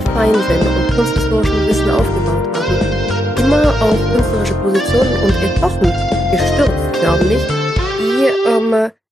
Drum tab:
CC |x---------------|----------------|----------------|--------x-------|
HH |--x-x-x-x-x-x-o-|x-x-x-x-xxx-x-o-|x-x-x-x-x-xxx-o-|x-x-x-x---------|
SD |----o-------o---|----o-------o---|----o-------o---|----o-----------|
BD |o-----o-o-o---o-|----------o---o-|------o-o-o-----|o-------o-------|